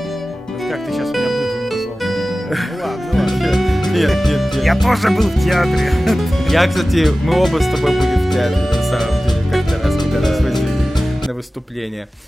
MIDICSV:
0, 0, Header, 1, 5, 480
1, 0, Start_track
1, 0, Tempo, 559701
1, 759, Time_signature, 4, 2, 24, 8
1, 9658, End_track
2, 0, Start_track
2, 0, Title_t, "Alto saxophone"
2, 0, Program_c, 0, 65
2, 0, Note_on_c, 0, 74, 96
2, 354, Note_off_c, 0, 74, 0
2, 505, Note_on_c, 0, 66, 83
2, 616, Note_on_c, 0, 64, 75
2, 629, Note_off_c, 0, 66, 0
2, 748, Note_on_c, 0, 62, 91
2, 761, Note_off_c, 0, 64, 0
2, 972, Note_off_c, 0, 62, 0
2, 977, Note_on_c, 0, 71, 92
2, 1435, Note_off_c, 0, 71, 0
2, 1463, Note_on_c, 0, 69, 73
2, 1575, Note_off_c, 0, 69, 0
2, 1715, Note_on_c, 0, 71, 80
2, 2173, Note_off_c, 0, 71, 0
2, 2438, Note_on_c, 0, 67, 85
2, 2549, Note_on_c, 0, 65, 73
2, 2562, Note_off_c, 0, 67, 0
2, 2688, Note_on_c, 0, 66, 86
2, 2701, Note_off_c, 0, 65, 0
2, 2914, Note_off_c, 0, 66, 0
2, 2919, Note_on_c, 0, 66, 96
2, 3390, Note_on_c, 0, 69, 85
2, 3403, Note_off_c, 0, 66, 0
2, 3498, Note_off_c, 0, 69, 0
2, 3503, Note_on_c, 0, 74, 94
2, 4198, Note_off_c, 0, 74, 0
2, 4343, Note_on_c, 0, 66, 89
2, 4454, Note_on_c, 0, 64, 78
2, 4466, Note_off_c, 0, 66, 0
2, 4597, Note_on_c, 0, 66, 87
2, 4610, Note_off_c, 0, 64, 0
2, 4824, Note_off_c, 0, 66, 0
2, 4830, Note_on_c, 0, 66, 90
2, 5281, Note_off_c, 0, 66, 0
2, 5304, Note_on_c, 0, 68, 75
2, 5362, Note_off_c, 0, 68, 0
2, 5421, Note_on_c, 0, 73, 77
2, 5885, Note_off_c, 0, 73, 0
2, 6269, Note_on_c, 0, 66, 79
2, 6325, Note_off_c, 0, 66, 0
2, 6380, Note_on_c, 0, 64, 73
2, 6501, Note_off_c, 0, 64, 0
2, 6516, Note_on_c, 0, 66, 97
2, 6737, Note_off_c, 0, 66, 0
2, 6742, Note_on_c, 0, 66, 93
2, 7220, Note_on_c, 0, 69, 97
2, 7233, Note_off_c, 0, 66, 0
2, 7324, Note_on_c, 0, 74, 99
2, 7337, Note_off_c, 0, 69, 0
2, 8061, Note_off_c, 0, 74, 0
2, 8173, Note_on_c, 0, 66, 85
2, 8232, Note_off_c, 0, 66, 0
2, 8288, Note_on_c, 0, 64, 68
2, 8413, Note_off_c, 0, 64, 0
2, 8428, Note_on_c, 0, 62, 88
2, 8763, Note_off_c, 0, 62, 0
2, 8768, Note_on_c, 0, 63, 80
2, 9137, Note_on_c, 0, 62, 78
2, 9150, Note_off_c, 0, 63, 0
2, 9389, Note_on_c, 0, 63, 66
2, 9402, Note_off_c, 0, 62, 0
2, 9658, Note_off_c, 0, 63, 0
2, 9658, End_track
3, 0, Start_track
3, 0, Title_t, "Nylon-string guitar"
3, 0, Program_c, 1, 24
3, 0, Note_on_c, 1, 52, 49
3, 33, Note_on_c, 1, 59, 53
3, 37, Note_on_c, 1, 62, 54
3, 38, Note_on_c, 1, 67, 62
3, 255, Note_off_c, 1, 52, 0
3, 281, Note_on_c, 1, 47, 54
3, 358, Note_off_c, 1, 59, 0
3, 359, Note_off_c, 1, 62, 0
3, 360, Note_off_c, 1, 67, 0
3, 408, Note_on_c, 1, 59, 55
3, 413, Note_on_c, 1, 62, 59
3, 417, Note_on_c, 1, 67, 64
3, 725, Note_off_c, 1, 59, 0
3, 728, Note_off_c, 1, 62, 0
3, 729, Note_off_c, 1, 67, 0
3, 736, Note_off_c, 1, 47, 0
3, 759, Note_on_c, 1, 50, 57
3, 764, Note_on_c, 1, 57, 53
3, 764, Note_on_c, 1, 60, 61
3, 768, Note_on_c, 1, 65, 56
3, 902, Note_off_c, 1, 57, 0
3, 903, Note_off_c, 1, 60, 0
3, 905, Note_off_c, 1, 65, 0
3, 991, Note_on_c, 1, 57, 61
3, 995, Note_on_c, 1, 60, 50
3, 1001, Note_on_c, 1, 65, 61
3, 1077, Note_off_c, 1, 57, 0
3, 1079, Note_off_c, 1, 60, 0
3, 1081, Note_off_c, 1, 65, 0
3, 1102, Note_on_c, 1, 57, 49
3, 1106, Note_on_c, 1, 60, 54
3, 1110, Note_on_c, 1, 65, 52
3, 1216, Note_off_c, 1, 50, 0
3, 1243, Note_on_c, 1, 45, 52
3, 1433, Note_off_c, 1, 57, 0
3, 1435, Note_off_c, 1, 60, 0
3, 1436, Note_off_c, 1, 65, 0
3, 1471, Note_on_c, 1, 57, 54
3, 1477, Note_on_c, 1, 60, 53
3, 1478, Note_on_c, 1, 65, 48
3, 1631, Note_off_c, 1, 57, 0
3, 1632, Note_off_c, 1, 60, 0
3, 1634, Note_off_c, 1, 65, 0
3, 1698, Note_off_c, 1, 45, 0
3, 1720, Note_on_c, 1, 43, 49
3, 1721, Note_on_c, 1, 53, 42
3, 1726, Note_on_c, 1, 59, 42
3, 1729, Note_on_c, 1, 62, 55
3, 1792, Note_off_c, 1, 53, 0
3, 1794, Note_off_c, 1, 59, 0
3, 1797, Note_off_c, 1, 62, 0
3, 1844, Note_on_c, 1, 53, 48
3, 1849, Note_on_c, 1, 59, 56
3, 1851, Note_on_c, 1, 62, 67
3, 1924, Note_off_c, 1, 53, 0
3, 1926, Note_off_c, 1, 59, 0
3, 1928, Note_off_c, 1, 62, 0
3, 1948, Note_on_c, 1, 53, 56
3, 1952, Note_on_c, 1, 59, 52
3, 1957, Note_on_c, 1, 62, 61
3, 2156, Note_off_c, 1, 53, 0
3, 2158, Note_off_c, 1, 59, 0
3, 2160, Note_off_c, 1, 62, 0
3, 2177, Note_off_c, 1, 43, 0
3, 2198, Note_on_c, 1, 50, 51
3, 2201, Note_on_c, 1, 53, 52
3, 2203, Note_on_c, 1, 59, 54
3, 2208, Note_on_c, 1, 62, 56
3, 2341, Note_off_c, 1, 53, 0
3, 2343, Note_off_c, 1, 59, 0
3, 2345, Note_off_c, 1, 62, 0
3, 2430, Note_on_c, 1, 53, 44
3, 2437, Note_on_c, 1, 59, 44
3, 2438, Note_on_c, 1, 62, 50
3, 2638, Note_off_c, 1, 53, 0
3, 2639, Note_off_c, 1, 59, 0
3, 2641, Note_off_c, 1, 62, 0
3, 2656, Note_off_c, 1, 50, 0
3, 2678, Note_on_c, 1, 48, 61
3, 2680, Note_on_c, 1, 55, 61
3, 2685, Note_on_c, 1, 59, 55
3, 2686, Note_on_c, 1, 64, 59
3, 2905, Note_off_c, 1, 55, 0
3, 2907, Note_off_c, 1, 59, 0
3, 2909, Note_off_c, 1, 64, 0
3, 3020, Note_on_c, 1, 55, 55
3, 3024, Note_on_c, 1, 59, 49
3, 3028, Note_on_c, 1, 64, 55
3, 3136, Note_off_c, 1, 48, 0
3, 3160, Note_on_c, 1, 43, 52
3, 3233, Note_off_c, 1, 55, 0
3, 3234, Note_off_c, 1, 59, 0
3, 3236, Note_off_c, 1, 64, 0
3, 3286, Note_on_c, 1, 55, 61
3, 3289, Note_on_c, 1, 59, 62
3, 3290, Note_on_c, 1, 64, 73
3, 3606, Note_off_c, 1, 55, 0
3, 3607, Note_off_c, 1, 59, 0
3, 3608, Note_off_c, 1, 64, 0
3, 3617, Note_off_c, 1, 43, 0
3, 3640, Note_on_c, 1, 48, 51
3, 3642, Note_on_c, 1, 55, 52
3, 3645, Note_on_c, 1, 59, 47
3, 3649, Note_on_c, 1, 64, 53
3, 3963, Note_off_c, 1, 55, 0
3, 3965, Note_off_c, 1, 59, 0
3, 3966, Note_off_c, 1, 64, 0
3, 3979, Note_on_c, 1, 55, 63
3, 3986, Note_on_c, 1, 59, 56
3, 3988, Note_on_c, 1, 64, 61
3, 4097, Note_off_c, 1, 48, 0
3, 4118, Note_on_c, 1, 43, 53
3, 4313, Note_off_c, 1, 55, 0
3, 4314, Note_off_c, 1, 59, 0
3, 4316, Note_off_c, 1, 64, 0
3, 4349, Note_on_c, 1, 55, 46
3, 4356, Note_on_c, 1, 59, 47
3, 4357, Note_on_c, 1, 64, 48
3, 4497, Note_off_c, 1, 55, 0
3, 4498, Note_off_c, 1, 59, 0
3, 4500, Note_off_c, 1, 64, 0
3, 4576, Note_off_c, 1, 43, 0
3, 4598, Note_on_c, 1, 49, 60
3, 4601, Note_on_c, 1, 52, 56
3, 4605, Note_on_c, 1, 59, 56
3, 4606, Note_on_c, 1, 63, 64
3, 4802, Note_off_c, 1, 52, 0
3, 4803, Note_off_c, 1, 59, 0
3, 4805, Note_off_c, 1, 63, 0
3, 4826, Note_on_c, 1, 52, 57
3, 4829, Note_on_c, 1, 59, 47
3, 4834, Note_on_c, 1, 63, 57
3, 5056, Note_off_c, 1, 49, 0
3, 5080, Note_on_c, 1, 44, 59
3, 5155, Note_off_c, 1, 52, 0
3, 5157, Note_off_c, 1, 59, 0
3, 5158, Note_off_c, 1, 63, 0
3, 5205, Note_on_c, 1, 52, 59
3, 5209, Note_on_c, 1, 59, 62
3, 5213, Note_on_c, 1, 63, 67
3, 5524, Note_off_c, 1, 52, 0
3, 5527, Note_off_c, 1, 59, 0
3, 5528, Note_off_c, 1, 63, 0
3, 5537, Note_off_c, 1, 44, 0
3, 5560, Note_on_c, 1, 42, 53
3, 5562, Note_on_c, 1, 52, 47
3, 5564, Note_on_c, 1, 58, 45
3, 5569, Note_on_c, 1, 62, 54
3, 5762, Note_off_c, 1, 52, 0
3, 5764, Note_off_c, 1, 58, 0
3, 5766, Note_off_c, 1, 62, 0
3, 5790, Note_on_c, 1, 52, 55
3, 5795, Note_on_c, 1, 58, 55
3, 5797, Note_on_c, 1, 62, 52
3, 6016, Note_off_c, 1, 42, 0
3, 6117, Note_off_c, 1, 52, 0
3, 6119, Note_off_c, 1, 58, 0
3, 6120, Note_off_c, 1, 62, 0
3, 6163, Note_on_c, 1, 52, 58
3, 6166, Note_on_c, 1, 58, 55
3, 6172, Note_on_c, 1, 62, 70
3, 6483, Note_off_c, 1, 52, 0
3, 6485, Note_off_c, 1, 58, 0
3, 6486, Note_off_c, 1, 62, 0
3, 6522, Note_on_c, 1, 47, 59
3, 6524, Note_on_c, 1, 57, 54
3, 6525, Note_on_c, 1, 62, 51
3, 6531, Note_on_c, 1, 66, 69
3, 6662, Note_off_c, 1, 57, 0
3, 6664, Note_off_c, 1, 62, 0
3, 6666, Note_off_c, 1, 66, 0
3, 6748, Note_on_c, 1, 57, 54
3, 6752, Note_on_c, 1, 62, 61
3, 6756, Note_on_c, 1, 66, 57
3, 6977, Note_off_c, 1, 47, 0
3, 6979, Note_off_c, 1, 57, 0
3, 6981, Note_off_c, 1, 62, 0
3, 6983, Note_off_c, 1, 66, 0
3, 7000, Note_on_c, 1, 42, 49
3, 7124, Note_on_c, 1, 57, 62
3, 7129, Note_on_c, 1, 62, 65
3, 7133, Note_on_c, 1, 66, 67
3, 7443, Note_off_c, 1, 57, 0
3, 7446, Note_off_c, 1, 62, 0
3, 7447, Note_off_c, 1, 66, 0
3, 7455, Note_off_c, 1, 42, 0
3, 7478, Note_on_c, 1, 47, 48
3, 7478, Note_on_c, 1, 57, 48
3, 7481, Note_on_c, 1, 62, 44
3, 7485, Note_on_c, 1, 66, 51
3, 7680, Note_off_c, 1, 57, 0
3, 7681, Note_off_c, 1, 62, 0
3, 7683, Note_off_c, 1, 66, 0
3, 7709, Note_on_c, 1, 57, 51
3, 7712, Note_on_c, 1, 62, 58
3, 7716, Note_on_c, 1, 66, 57
3, 7934, Note_off_c, 1, 47, 0
3, 7939, Note_off_c, 1, 57, 0
3, 7940, Note_off_c, 1, 62, 0
3, 7942, Note_off_c, 1, 66, 0
3, 7960, Note_on_c, 1, 42, 56
3, 8083, Note_on_c, 1, 57, 62
3, 8089, Note_on_c, 1, 62, 63
3, 8091, Note_on_c, 1, 66, 66
3, 8403, Note_off_c, 1, 57, 0
3, 8403, Note_off_c, 1, 62, 0
3, 8406, Note_off_c, 1, 66, 0
3, 8414, Note_off_c, 1, 42, 0
3, 8435, Note_on_c, 1, 53, 60
3, 8437, Note_on_c, 1, 57, 56
3, 8439, Note_on_c, 1, 63, 60
3, 8444, Note_on_c, 1, 67, 59
3, 8638, Note_off_c, 1, 57, 0
3, 8640, Note_off_c, 1, 63, 0
3, 8641, Note_off_c, 1, 67, 0
3, 8665, Note_on_c, 1, 57, 49
3, 8668, Note_on_c, 1, 63, 53
3, 8674, Note_on_c, 1, 67, 56
3, 8892, Note_off_c, 1, 53, 0
3, 8910, Note_on_c, 1, 48, 53
3, 8992, Note_off_c, 1, 57, 0
3, 8994, Note_off_c, 1, 63, 0
3, 8995, Note_off_c, 1, 67, 0
3, 9037, Note_on_c, 1, 57, 61
3, 9041, Note_on_c, 1, 63, 59
3, 9045, Note_on_c, 1, 67, 71
3, 9358, Note_off_c, 1, 57, 0
3, 9360, Note_off_c, 1, 63, 0
3, 9361, Note_off_c, 1, 67, 0
3, 9369, Note_off_c, 1, 48, 0
3, 9386, Note_on_c, 1, 47, 46
3, 9389, Note_on_c, 1, 54, 50
3, 9390, Note_on_c, 1, 57, 49
3, 9396, Note_on_c, 1, 63, 54
3, 9532, Note_off_c, 1, 54, 0
3, 9534, Note_off_c, 1, 57, 0
3, 9536, Note_off_c, 1, 63, 0
3, 9620, Note_on_c, 1, 54, 52
3, 9624, Note_on_c, 1, 57, 46
3, 9628, Note_on_c, 1, 63, 59
3, 9658, Note_off_c, 1, 47, 0
3, 9658, Note_off_c, 1, 54, 0
3, 9658, Note_off_c, 1, 57, 0
3, 9658, Note_off_c, 1, 63, 0
3, 9658, End_track
4, 0, Start_track
4, 0, Title_t, "Fingered electric bass"
4, 0, Program_c, 2, 33
4, 2681, Note_on_c, 2, 36, 96
4, 3089, Note_off_c, 2, 36, 0
4, 3158, Note_on_c, 2, 43, 85
4, 3567, Note_off_c, 2, 43, 0
4, 3639, Note_on_c, 2, 36, 91
4, 3844, Note_off_c, 2, 36, 0
4, 3872, Note_on_c, 2, 36, 68
4, 3957, Note_off_c, 2, 36, 0
4, 3962, Note_on_c, 2, 36, 75
4, 4081, Note_off_c, 2, 36, 0
4, 4118, Note_on_c, 2, 43, 78
4, 4527, Note_off_c, 2, 43, 0
4, 4596, Note_on_c, 2, 37, 89
4, 5006, Note_off_c, 2, 37, 0
4, 5078, Note_on_c, 2, 40, 91
4, 5487, Note_off_c, 2, 40, 0
4, 5558, Note_on_c, 2, 42, 84
4, 5763, Note_off_c, 2, 42, 0
4, 5786, Note_on_c, 2, 42, 78
4, 5877, Note_off_c, 2, 42, 0
4, 5882, Note_on_c, 2, 42, 80
4, 6001, Note_off_c, 2, 42, 0
4, 6039, Note_on_c, 2, 37, 73
4, 6447, Note_off_c, 2, 37, 0
4, 6518, Note_on_c, 2, 35, 88
4, 6926, Note_off_c, 2, 35, 0
4, 6996, Note_on_c, 2, 42, 93
4, 7405, Note_off_c, 2, 42, 0
4, 7478, Note_on_c, 2, 35, 85
4, 7682, Note_off_c, 2, 35, 0
4, 7709, Note_on_c, 2, 35, 84
4, 7798, Note_off_c, 2, 35, 0
4, 7803, Note_on_c, 2, 35, 73
4, 7920, Note_off_c, 2, 35, 0
4, 7957, Note_on_c, 2, 30, 73
4, 8365, Note_off_c, 2, 30, 0
4, 8436, Note_on_c, 2, 29, 92
4, 8844, Note_off_c, 2, 29, 0
4, 8915, Note_on_c, 2, 36, 87
4, 9323, Note_off_c, 2, 36, 0
4, 9391, Note_on_c, 2, 35, 88
4, 9597, Note_off_c, 2, 35, 0
4, 9623, Note_on_c, 2, 35, 75
4, 9658, Note_off_c, 2, 35, 0
4, 9658, End_track
5, 0, Start_track
5, 0, Title_t, "Drums"
5, 2679, Note_on_c, 9, 51, 46
5, 2680, Note_on_c, 9, 36, 59
5, 2764, Note_off_c, 9, 51, 0
5, 2766, Note_off_c, 9, 36, 0
5, 2804, Note_on_c, 9, 37, 61
5, 2890, Note_off_c, 9, 37, 0
5, 2911, Note_on_c, 9, 51, 44
5, 2996, Note_off_c, 9, 51, 0
5, 3020, Note_on_c, 9, 37, 58
5, 3020, Note_on_c, 9, 51, 40
5, 3021, Note_on_c, 9, 36, 52
5, 3106, Note_off_c, 9, 37, 0
5, 3106, Note_off_c, 9, 51, 0
5, 3107, Note_off_c, 9, 36, 0
5, 3157, Note_on_c, 9, 51, 43
5, 3159, Note_on_c, 9, 36, 72
5, 3243, Note_off_c, 9, 51, 0
5, 3245, Note_off_c, 9, 36, 0
5, 3282, Note_on_c, 9, 37, 70
5, 3368, Note_off_c, 9, 37, 0
5, 3389, Note_on_c, 9, 51, 46
5, 3474, Note_off_c, 9, 51, 0
5, 3500, Note_on_c, 9, 51, 47
5, 3501, Note_on_c, 9, 36, 68
5, 3586, Note_off_c, 9, 51, 0
5, 3587, Note_off_c, 9, 36, 0
5, 3638, Note_on_c, 9, 37, 63
5, 3638, Note_on_c, 9, 51, 47
5, 3639, Note_on_c, 9, 36, 72
5, 3724, Note_off_c, 9, 37, 0
5, 3724, Note_off_c, 9, 51, 0
5, 3725, Note_off_c, 9, 36, 0
5, 3870, Note_on_c, 9, 37, 61
5, 3870, Note_on_c, 9, 51, 46
5, 3956, Note_off_c, 9, 37, 0
5, 3956, Note_off_c, 9, 51, 0
5, 3980, Note_on_c, 9, 51, 42
5, 3981, Note_on_c, 9, 36, 61
5, 4066, Note_off_c, 9, 51, 0
5, 4067, Note_off_c, 9, 36, 0
5, 4117, Note_on_c, 9, 37, 63
5, 4117, Note_on_c, 9, 51, 44
5, 4118, Note_on_c, 9, 36, 80
5, 4202, Note_off_c, 9, 37, 0
5, 4202, Note_off_c, 9, 51, 0
5, 4204, Note_off_c, 9, 36, 0
5, 4349, Note_on_c, 9, 51, 46
5, 4435, Note_off_c, 9, 51, 0
5, 4460, Note_on_c, 9, 36, 66
5, 4460, Note_on_c, 9, 37, 64
5, 4460, Note_on_c, 9, 51, 50
5, 4546, Note_off_c, 9, 36, 0
5, 4546, Note_off_c, 9, 37, 0
5, 4546, Note_off_c, 9, 51, 0
5, 4596, Note_on_c, 9, 51, 50
5, 4598, Note_on_c, 9, 36, 64
5, 4681, Note_off_c, 9, 51, 0
5, 4684, Note_off_c, 9, 36, 0
5, 4722, Note_on_c, 9, 37, 65
5, 4808, Note_off_c, 9, 37, 0
5, 4829, Note_on_c, 9, 51, 50
5, 4914, Note_off_c, 9, 51, 0
5, 4940, Note_on_c, 9, 36, 60
5, 4940, Note_on_c, 9, 37, 59
5, 4940, Note_on_c, 9, 51, 41
5, 5026, Note_off_c, 9, 36, 0
5, 5026, Note_off_c, 9, 37, 0
5, 5026, Note_off_c, 9, 51, 0
5, 5077, Note_on_c, 9, 51, 44
5, 5078, Note_on_c, 9, 36, 73
5, 5163, Note_off_c, 9, 51, 0
5, 5164, Note_off_c, 9, 36, 0
5, 5204, Note_on_c, 9, 37, 67
5, 5290, Note_off_c, 9, 37, 0
5, 5308, Note_on_c, 9, 51, 48
5, 5394, Note_off_c, 9, 51, 0
5, 5420, Note_on_c, 9, 36, 71
5, 5420, Note_on_c, 9, 51, 46
5, 5506, Note_off_c, 9, 36, 0
5, 5506, Note_off_c, 9, 51, 0
5, 5558, Note_on_c, 9, 36, 60
5, 5559, Note_on_c, 9, 37, 65
5, 5559, Note_on_c, 9, 51, 48
5, 5644, Note_off_c, 9, 36, 0
5, 5645, Note_off_c, 9, 37, 0
5, 5645, Note_off_c, 9, 51, 0
5, 5790, Note_on_c, 9, 37, 57
5, 5790, Note_on_c, 9, 51, 40
5, 5875, Note_off_c, 9, 37, 0
5, 5875, Note_off_c, 9, 51, 0
5, 5901, Note_on_c, 9, 36, 57
5, 5902, Note_on_c, 9, 51, 40
5, 5986, Note_off_c, 9, 36, 0
5, 5988, Note_off_c, 9, 51, 0
5, 6037, Note_on_c, 9, 37, 64
5, 6037, Note_on_c, 9, 51, 44
5, 6038, Note_on_c, 9, 36, 80
5, 6123, Note_off_c, 9, 37, 0
5, 6123, Note_off_c, 9, 51, 0
5, 6124, Note_off_c, 9, 36, 0
5, 6270, Note_on_c, 9, 51, 46
5, 6356, Note_off_c, 9, 51, 0
5, 6381, Note_on_c, 9, 36, 59
5, 6381, Note_on_c, 9, 37, 65
5, 6381, Note_on_c, 9, 51, 44
5, 6466, Note_off_c, 9, 36, 0
5, 6467, Note_off_c, 9, 37, 0
5, 6467, Note_off_c, 9, 51, 0
5, 6519, Note_on_c, 9, 36, 61
5, 6519, Note_on_c, 9, 51, 46
5, 6604, Note_off_c, 9, 36, 0
5, 6605, Note_off_c, 9, 51, 0
5, 6644, Note_on_c, 9, 37, 60
5, 6729, Note_off_c, 9, 37, 0
5, 6749, Note_on_c, 9, 51, 40
5, 6835, Note_off_c, 9, 51, 0
5, 6860, Note_on_c, 9, 36, 60
5, 6860, Note_on_c, 9, 37, 61
5, 6860, Note_on_c, 9, 51, 40
5, 6946, Note_off_c, 9, 36, 0
5, 6946, Note_off_c, 9, 37, 0
5, 6946, Note_off_c, 9, 51, 0
5, 6996, Note_on_c, 9, 51, 39
5, 6998, Note_on_c, 9, 36, 74
5, 7082, Note_off_c, 9, 51, 0
5, 7084, Note_off_c, 9, 36, 0
5, 7123, Note_on_c, 9, 37, 61
5, 7209, Note_off_c, 9, 37, 0
5, 7229, Note_on_c, 9, 51, 47
5, 7315, Note_off_c, 9, 51, 0
5, 7340, Note_on_c, 9, 36, 70
5, 7340, Note_on_c, 9, 51, 47
5, 7426, Note_off_c, 9, 36, 0
5, 7426, Note_off_c, 9, 51, 0
5, 7478, Note_on_c, 9, 36, 69
5, 7478, Note_on_c, 9, 37, 67
5, 7478, Note_on_c, 9, 51, 51
5, 7563, Note_off_c, 9, 37, 0
5, 7563, Note_off_c, 9, 51, 0
5, 7564, Note_off_c, 9, 36, 0
5, 7711, Note_on_c, 9, 37, 65
5, 7711, Note_on_c, 9, 51, 46
5, 7796, Note_off_c, 9, 37, 0
5, 7796, Note_off_c, 9, 51, 0
5, 7820, Note_on_c, 9, 36, 58
5, 7820, Note_on_c, 9, 51, 41
5, 7906, Note_off_c, 9, 36, 0
5, 7906, Note_off_c, 9, 51, 0
5, 7957, Note_on_c, 9, 36, 82
5, 7957, Note_on_c, 9, 37, 60
5, 7957, Note_on_c, 9, 51, 43
5, 8043, Note_off_c, 9, 36, 0
5, 8043, Note_off_c, 9, 37, 0
5, 8043, Note_off_c, 9, 51, 0
5, 8188, Note_on_c, 9, 51, 44
5, 8274, Note_off_c, 9, 51, 0
5, 8297, Note_on_c, 9, 37, 63
5, 8297, Note_on_c, 9, 51, 54
5, 8298, Note_on_c, 9, 36, 62
5, 8383, Note_off_c, 9, 37, 0
5, 8383, Note_off_c, 9, 51, 0
5, 8384, Note_off_c, 9, 36, 0
5, 8436, Note_on_c, 9, 36, 61
5, 8436, Note_on_c, 9, 51, 47
5, 8522, Note_off_c, 9, 36, 0
5, 8522, Note_off_c, 9, 51, 0
5, 8563, Note_on_c, 9, 37, 65
5, 8649, Note_off_c, 9, 37, 0
5, 8666, Note_on_c, 9, 51, 50
5, 8752, Note_off_c, 9, 51, 0
5, 8777, Note_on_c, 9, 36, 56
5, 8779, Note_on_c, 9, 37, 62
5, 8779, Note_on_c, 9, 51, 41
5, 8863, Note_off_c, 9, 36, 0
5, 8864, Note_off_c, 9, 37, 0
5, 8864, Note_off_c, 9, 51, 0
5, 8915, Note_on_c, 9, 36, 77
5, 8917, Note_on_c, 9, 51, 43
5, 9001, Note_off_c, 9, 36, 0
5, 9003, Note_off_c, 9, 51, 0
5, 9041, Note_on_c, 9, 37, 67
5, 9127, Note_off_c, 9, 37, 0
5, 9145, Note_on_c, 9, 51, 56
5, 9231, Note_off_c, 9, 51, 0
5, 9255, Note_on_c, 9, 36, 65
5, 9256, Note_on_c, 9, 51, 48
5, 9341, Note_off_c, 9, 36, 0
5, 9342, Note_off_c, 9, 51, 0
5, 9393, Note_on_c, 9, 36, 63
5, 9393, Note_on_c, 9, 37, 72
5, 9393, Note_on_c, 9, 51, 49
5, 9478, Note_off_c, 9, 37, 0
5, 9478, Note_off_c, 9, 51, 0
5, 9479, Note_off_c, 9, 36, 0
5, 9623, Note_on_c, 9, 37, 59
5, 9623, Note_on_c, 9, 51, 49
5, 9658, Note_off_c, 9, 37, 0
5, 9658, Note_off_c, 9, 51, 0
5, 9658, End_track
0, 0, End_of_file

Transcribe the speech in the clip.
Вот как ты сейчас меня быдлом назвал тонко, да? Ну ладно, ну ладно. Нет, нет, нет. Я тоже был в театре. Я, кстати, мы оба с тобой были в театре, на самом деле, как-то раз, когда нас возили на выступление.